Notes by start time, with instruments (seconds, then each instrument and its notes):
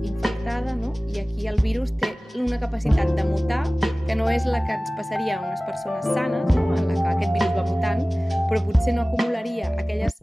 Already playing: analog synth bass A1, reed electric piano A2 A3 E4 G4 C#5
0.06 shaker
0.23 cross-stick, closed hi-hat, shaker
0.50 shaker
0.68 shaker
0.95 shaker
1.14 closed hi-hat, shaker
1.40 shaker
1.58 analog synth bass A1, kick, shaker
2.03 cross-stick, closed hi-hat, shaker
2.29 shaker
2.46 analog synth bass A1, shaker
2.85 reed electric piano D3 A3
2.91 analog synth bass D2, reed electric piano E4, kick, closed hi-hat, shaker
2.96 reed electric piano F4 C5
3.18 shaker
3.37 shaker
3.65 shaker
3.81 cross-stick, closed hi-hat, shaker
4.08 shaker
4.26 reed electric piano G5, shaker
4.53 reed electric piano A5
4.71 reed electric piano A5
5.16 reed electric piano G5
5.43 reed electric piano F5
5.61 reed electric piano E5
5.88 reed electric piano D5
6.02 reed electric piano D3 A3 E4 D5
6.07 reed electric piano F4 C5
6.43 reed electric piano F3 C4
6.50 analog synth bass F2, reed electric piano E3, kick, closed hi-hat, shaker
6.54 reed electric piano G4 A4
6.76 shaker
6.95 vibraphone G5, shaker
7.23 vibraphone F5, shaker
7.39 cross-stick, closed hi-hat, shaker
7.66 shaker
7.85 vibraphone E5, shaker
8.11 shaker
8.30 vibraphone G5, closed hi-hat, shaker
8.56 shaker
8.74 analog synth bass D2, vibraphone F5, kick, shaker
9.02 vibraphone E5
9.19 cross-stick, closed hi-hat, shaker
9.46 shaker
9.63 analog synth bass D2, vibraphone D5, shaker
10.02 reed electric piano G3 D4
10.08 analog synth bass G1, kick, closed hi-hat, shaker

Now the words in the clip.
infectada, no? I aquí el virus té una capacitat de mutar que no és la que ens passaria a unes persones sanes, no?, en la que aquest virus va mutant, però potser no acumularia aquelles